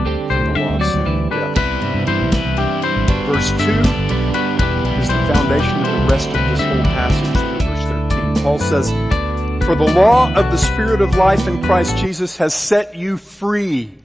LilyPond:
<<
  \new Staff \with { instrumentName = "Clean electric guitar" } { \time 6/8 \key d \mixolydian \tempo 4. = 80 d''8 c''8 e''8 d''4 b'8 | b'4 c''8 b'8 g'8 c''8~ | c''8 b'8 e''8 d''4 b'8 | b'4 c''8 b'8 g'8 c''8~ |
c''8 b'8 e''8 d''4 b'8 | a'4 d''4 b'8 a'8 | d''4 b'8 d''8 b'8 fis'8 | b'4 d''4 b'8 a'8 | }
  \new Staff \with { instrumentName = "Clean electric guitar" } { \time 6/8 \key d \mixolydian << { <g c' g'>8 c'2~ c'8 | <b d' e'>4. e'4 e'8 | <b d' fis'>8 b4 a'8 b8 fis'8 | <g d' g'>8 g4 g'8 g8 a'8 |
<c' e'>8 c'4 e'8 c'8 e'8 | e'4. c'4 e'8 | <b d' fis'>2. | fis'4. b4 fis'8 | } \\ { d4 g8 fis8 e8 d8 | c4 e4 g,4 | g,4 d4 g,4 | e,4 e4 b,4 |
d4 g4 a,4 | d4 a4 a,4 | d4 b8 fis8 e8 d8 | c4 e4 g,4 | } >> }
  \new Staff \with { instrumentName = "Overdriven electric guitar" } { \time 6/8 \key d \mixolydian r2. | <c g c' e'>8 <g c' e'>8 <c g c' e'>8 <g c' e'>8 <c g c' e'>8 <g c' e'>8 | <g, d g b d'>8 <g b d'>8 <d g b d'>8 <g b d'>8 <d g b d'>8 <g b d'>8 | <e g b e'>8 <g b e'>8 <e g b e'>8 <g b e'>8 <e g b e'>8 <g b e'>8 |
<d a c' fis'>8 <a c' fis'>8 <d a c' fis'>8 <a c' fis'>8 <d a c' fis'>8 <a c' fis'>8 | r2. | r2. | r2. | }
  \new Staff \with { instrumentName = "Fingered electric bass" } { \clef bass \time 6/8 \key d \mixolydian d,16 r16 c,16 d,16 d16 d,8 d,16 d,8 r8 | c,8 g,16 g,16 g,16 c,8 c,8 r8 aes,,16 | g,,16 r16 fis,,16 g,,16 g,16 g,,8 g,,16 b,,8 r8 | e,,8 b,,16 b,,16 b,,16 e,,8 e,,8 r8 c,16 |
d,16 r16 c,16 d,16 d16 d,8 d,16 d8 r8 | d,4~ d,16 d,8. fis,8 a,,8 | d,4~ d,16 d,8. d,8 b,,8 | c,4~ c,16 c,8. e,8 a,,8 | }
  \new DrumStaff \with { instrumentName = "Drums" } \drummode { \time 6/8 r4. r4. | <cymc bd>8 cymr8 cymr8 <bd cymr sn>8 cymr8 cymr8 | <bd cymr>8 cymr8 cymr8 <bd cymr sn>8 cymr8 cymr8 | <bd cymr>8 cymr8 cymr8 <bd cymr sn>8 cymr8 cymr8 |
<bd cymr>8 cymr8 cymr8 <bd tommh>8 bd16 sn16 bd8 | <hh bd>8 hh8 <hh bd>8 <hh sn>8 hh8 hh8 | <hh bd>8 hh8 <hh bd>8 <hh sn>8 hh8 hh8 | <hh bd>8 hh8 <hh bd>8 <hh sn>8 hh8 hh8 | }
>>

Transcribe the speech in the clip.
from the law of sin and of death. Verse 2 is the foundation of the rest of this whole passage through verse 13. Paul says, for the law of the Spirit of life in Christ Jesus has set you free